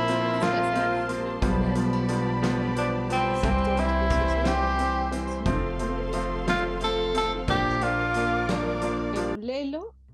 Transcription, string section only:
0.00 1.41 A#4 medium
0.00 1.39 C5 medium
0.00 3.40 A5 medium
0.00 1.40 C6 medium
1.42 5.42 G4 medium
1.42 3.42 D5 medium
1.42 3.42 B5 medium
3.44 7.45 C5 medium
3.44 5.44 E5 medium
3.44 5.44 C6 medium
5.48 7.47 A4 medium
5.48 9.35 F5 medium
5.48 7.48 C6 medium
7.48 9.35 A#4 medium
7.48 9.35 D5 medium
7.48 9.35 D6 medium

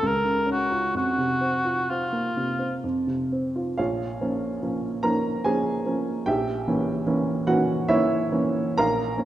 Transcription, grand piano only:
0.03 0.92 C#2 medium
0.25 0.61 C#3 soft
0.46 0.84 C#4 soft
0.72 0.95 F4 soft
0.94 2.79 F2 soft
1.18 1.55 C3 soft
1.41 1.79 C4 soft
1.65 2.02 F4 soft
1.90 2.27 C4 soft
2.13 2.50 A#3 soft
2.37 2.74 C3 soft
2.59 2.83 C4 soft
2.84 3.75 F2 soft
3.07 3.46 C3 soft
3.32 3.69 C4 soft
3.56 3.78 F4 soft
3.78 4.21 A#1 soft
3.78 5.00 F4 medium
3.78 5.00 C#5 medium
3.78 5.03 F5 medium
4.21 4.59 F3 soft
4.21 4.59 A#3 soft
4.21 4.59 C#4 soft
4.63 4.99 F3 soft
4.63 4.99 A#3 soft
4.63 5.00 C#4 soft
5.03 5.40 F3 soft
5.03 5.40 A#3 soft
5.03 5.41 C#4 soft
5.03 5.41 A#4 medium
5.03 5.44 A#5 medium
5.45 5.82 F3 soft
5.45 5.82 A#3 soft
5.45 5.82 C#4 soft
5.45 6.23 G#4 medium
5.45 6.27 G#5 medium
5.86 6.23 F3 soft
5.86 6.23 A#3 soft
5.86 6.23 C#4 soft
6.26 6.66 A#1 medium
6.26 7.43 G4 medium
6.26 7.43 E5 medium
6.26 7.46 G5 medium
6.68 7.03 E3 soft
6.68 7.03 A#3 soft
6.68 7.03 C#4 medium
7.07 7.43 E3 soft
7.07 7.43 A#3 medium
7.07 7.43 C#4 medium
7.47 7.84 E3 medium
7.47 7.84 A#3 medium
7.47 7.85 C#4 medium
7.47 7.86 F#4 medium
7.47 7.88 F#5 medium
7.88 8.28 E3 medium
7.88 8.29 A#3 medium
7.88 8.29 C#4 medium
7.88 8.74 E4 medium
7.88 8.74 C#5 medium
7.88 8.78 E5 medium
8.32 8.73 E3 medium
8.32 8.73 A#3 medium
8.32 8.74 C#4 medium
8.78 9.18 A#1 medium
8.78 9.25 A#4 medium
8.78 9.25 F5 medium
8.78 9.25 A#5 loud
9.17 9.25 F3 soft
9.17 9.25 A#3 medium
9.17 9.25 C#4 medium

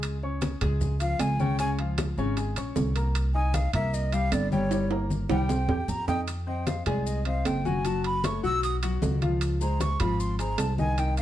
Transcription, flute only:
1.00 1.21 F5 medium
1.20 1.41 G#5 medium
1.40 1.59 G5 medium
1.60 1.71 G#5 medium
3.35 3.56 G#5 medium
3.54 3.74 F5 medium
3.74 3.95 E5 medium
3.94 4.15 D#5 medium
4.13 4.34 F5 loud
4.33 4.51 D5 medium
4.52 4.88 C#5 medium
5.30 5.91 G5 medium
5.89 6.07 A#5 loud
6.08 6.20 G5 loud
6.48 6.69 G5 medium
6.67 6.86 F5 medium
6.87 7.08 D5 medium
7.07 7.26 D#5 medium
7.27 7.48 F5 medium
7.47 7.67 G5 medium
7.66 7.88 G#5 medium
7.86 8.05 A5 medium
8.06 8.26 B5 medium
8.25 8.44 C#6 medium
8.44 8.62 E6 loud
8.64 8.75 D#6 medium
9.61 9.82 A#5 medium
9.81 10.02 C#6 loud
10.00 10.22 B5 loud
10.20 10.39 C6 medium
10.39 10.61 A#5 medium
10.59 10.78 A5 medium
10.79 11.00 G#5 loud
10.99 11.17 G5 medium
11.18 11.22 F5 medium

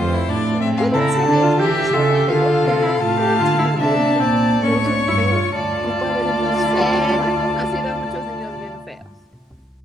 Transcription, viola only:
0.93 1.24 E4 medium
1.26 1.44 D4 loud
1.42 1.61 F4 medium
1.59 1.95 G4 medium
1.93 2.30 A4 medium
2.28 2.84 F4 medium
2.82 3.01 E4 medium
3.01 3.19 F4 medium
3.20 3.38 G4 loud
3.39 3.58 F4 medium
3.59 3.67 E4 medium
3.78 4.21 D4 medium
4.19 4.62 C4 medium
4.63 4.71 C#4 medium
4.85 4.93 D4 medium
5.08 5.16 E4 medium
5.31 5.54 F4 medium
5.55 8.64 F4 medium

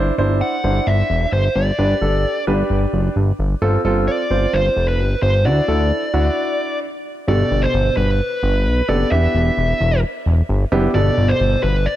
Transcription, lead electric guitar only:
0.41 0.88 F#5 loud
0.87 1.30 E5 loud
1.33 1.54 C5 medium
1.56 2.43 D5 medium
4.08 4.55 D5 loud
4.54 4.88 C5 loud
4.88 5.22 B4 loud
5.23 5.46 C5 medium
5.45 6.79 D5 medium
7.28 7.64 D5 medium
7.63 7.97 C5 medium
7.97 8.91 B4 medium
8.89 9.11 D5 loud
9.12 9.99 E5 loud
10.95 11.30 D5 loud
11.29 11.63 C5 loud
11.63 11.87 B4 medium
11.86 11.96 D5 loud

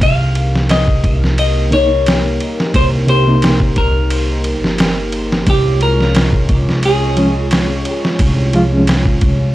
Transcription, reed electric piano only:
1.71 1.87 C3 medium
1.71 1.88 A#3 medium
1.71 1.89 D#4 loud
3.07 3.23 C3 loud
3.07 3.24 A#3 medium
3.07 3.24 G4 loud
3.27 3.50 C3 medium
3.27 3.50 A#3 medium
3.27 3.51 D#4 medium
7.17 7.33 F3 medium
7.17 7.34 G#3 medium
7.17 7.34 C#4 loud
8.54 8.69 F3 medium
8.54 8.69 G#3 medium
8.54 8.70 F4 loud
8.71 8.95 F3 medium
8.71 8.96 G#3 medium
8.71 8.96 C#4 medium

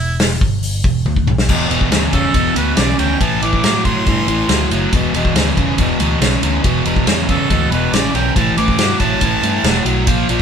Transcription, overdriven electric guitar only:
1.49 1.68 E2 medium
1.49 1.68 B2 medium
1.69 1.89 E2 medium
1.69 1.89 B2 medium
1.91 2.11 E2 medium
1.91 2.11 C#3 medium
2.13 2.33 E2 medium
2.13 2.33 C#3 medium
2.35 2.54 E2 medium
2.35 2.54 B2 medium
2.55 2.75 E2 medium
2.55 2.75 B2 medium
2.76 2.96 E2 medium
2.76 2.97 C#3 medium
2.99 3.18 E2 medium
2.99 3.18 C#3 medium
3.21 3.40 A2 medium
3.21 3.40 E3 medium
3.43 3.62 A2 medium
3.43 3.62 E3 medium
3.64 3.83 A2 medium
3.64 3.83 F#3 medium
3.85 4.05 A2 medium
3.85 4.05 F#3 medium
4.07 4.26 A2 medium
4.07 4.27 E3 medium
4.28 4.47 A2 medium
4.28 4.48 E3 medium
4.49 4.68 A2 medium
4.49 4.69 F#3 medium
4.71 4.90 A2 medium
4.71 4.91 F#3 medium
4.94 5.12 E2 medium
4.94 5.13 B2 loud
5.14 5.34 E2 medium
5.14 5.34 B2 medium
5.36 5.55 E2 medium
5.36 5.55 C#3 medium
5.57 5.76 E2 medium
5.57 5.77 C#3 medium
5.79 5.98 E2 medium
5.79 5.98 B2 medium
6.01 6.20 E2 medium
6.01 6.20 B2 medium
6.21 6.40 E2 medium
6.21 6.41 C#3 medium
6.43 6.62 E2 medium
6.43 6.63 C#3 medium
6.64 6.83 E2 medium
6.64 6.84 B2 medium
6.86 7.05 E2 medium
6.86 7.05 B2 medium
7.07 7.26 E2 medium
7.07 7.27 C#3 medium
7.29 7.48 E2 medium
7.29 7.48 C#3 medium
7.50 7.70 E2 medium
7.50 7.70 B2 medium
7.72 7.91 E2 medium
7.72 7.91 B2 medium
7.93 8.12 E2 medium
7.93 8.13 C#3 medium
8.15 8.34 E2 medium
8.15 8.34 C#3 medium
8.36 8.55 A2 medium
8.36 8.56 E3 medium
8.58 8.77 A2 medium
8.58 8.78 E3 medium
8.79 8.98 A2 medium
8.79 8.99 F#3 medium
9.00 9.20 A2 medium
9.00 9.20 F#3 medium
9.22 9.41 A2 medium
9.22 9.41 E3 medium
9.43 9.62 A2 medium
9.43 9.63 E3 medium
9.65 9.84 A2 medium
9.65 9.84 F#3 medium
9.85 10.05 A2 medium
9.85 10.05 F#3 medium
10.07 10.27 A#2 medium
10.07 10.27 F3 medium
10.29 10.42 A#2 medium
10.29 10.42 F3 medium

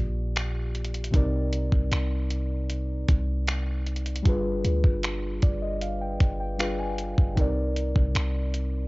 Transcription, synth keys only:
0.00 1.08 A#2 medium
0.00 1.09 A#3 medium
0.00 1.10 F4 medium
0.00 1.11 G4 medium
0.00 1.15 D5 medium
1.11 4.20 C3 medium
1.11 4.21 C4 medium
1.11 4.21 D#4 medium
1.15 4.22 A#4 medium
1.15 4.23 D5 medium
4.22 6.54 G3 medium
4.22 6.55 D4 medium
4.22 6.55 F4 medium
4.27 6.56 G#4 medium
4.27 6.57 B4 medium
5.42 5.61 D5 medium
5.62 5.80 D#5 medium
5.82 6.00 F5 medium
6.01 6.37 G5 medium
6.40 6.58 G5 medium
6.58 7.37 G3 medium
6.58 7.37 D4 soft
6.58 7.37 F4 soft
6.58 7.38 G#4 soft
6.58 7.38 B4 medium
6.58 6.78 F5 medium
6.79 7.33 G#5 medium
7.34 8.88 C3 medium
7.34 8.88 C4 medium
7.34 8.88 D#4 medium
7.39 8.88 A#4 medium
7.39 8.88 D5 medium

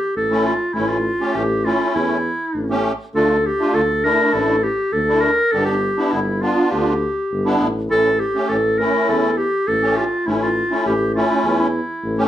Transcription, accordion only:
0.30 0.53 A3 medium
0.30 0.53 C#4 medium
0.30 0.53 E4 medium
0.75 0.98 A3 medium
0.75 0.98 C#4 medium
0.75 0.98 E4 medium
1.20 1.43 A3 medium
1.20 1.43 C#4 medium
1.20 1.43 G4 medium
1.65 2.18 A3 medium
1.65 2.18 C#4 medium
1.65 2.18 E4 medium
2.70 2.92 A3 medium
2.70 2.92 C#4 medium
2.70 2.92 G4 medium
3.15 3.37 A3 medium
3.15 3.37 D4 medium
3.15 3.37 F4 medium
3.59 3.81 A3 medium
3.59 3.82 D4 medium
3.59 3.82 F4 medium
4.04 4.56 A3 medium
4.04 4.56 D4 medium
4.04 4.56 E4 medium
5.08 5.31 A3 medium
5.08 5.31 D4 medium
5.08 5.31 E4 medium
5.53 5.75 B3 medium
5.53 5.75 D4 medium
5.53 5.75 G4 medium
5.97 6.19 B3 medium
5.97 6.19 D4 medium
5.97 6.20 E4 medium
6.42 6.94 B3 medium
6.42 6.94 D4 medium
6.42 6.94 F4 medium
7.45 7.68 B3 medium
7.45 7.68 D4 medium
7.45 7.68 E4 medium
7.89 8.12 A3 medium
7.89 8.12 C#4 medium
7.89 8.12 E4 medium
8.35 8.57 A3 medium
8.35 8.57 C#4 medium
8.35 8.57 G4 medium
8.79 9.31 A3 medium
8.79 9.31 C#4 medium
8.79 9.31 E4 medium
9.82 10.05 A3 medium
9.82 10.05 C#4 medium
9.82 10.05 G4 medium
10.27 10.49 A3 medium
10.27 10.49 C#4 soft
10.27 10.49 E4 medium
10.71 10.93 A3 medium
10.71 10.93 C#4 medium
10.71 10.93 E4 medium
11.16 11.67 A3 medium
11.16 11.67 C#4 medium
11.16 11.68 E4 medium
12.18 12.27 A3 medium
12.18 12.27 C#4 medium
12.18 12.27 G4 medium

